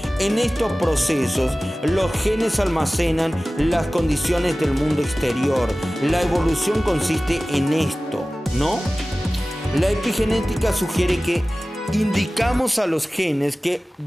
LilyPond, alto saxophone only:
\new Staff \with { instrumentName = "Alto saxophone" } { \time 4/4 \key e \mixolydian \tempo 4 = 114 d''8 cis''8 d''8 d''4 e''4 d''16 b'16~ | b'4.~ b'16 r2 r16 | b'8 a'4 b'8 fis'8 a'4 gis'8 | fis'2.~ fis'8 r8 |
r1 | r1 | }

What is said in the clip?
En estos procesos, los genes almacenan las condiciones del mundo exterior. La evolución consiste en esto, ¿no? La epigenética sugiere que indicamos a los genes que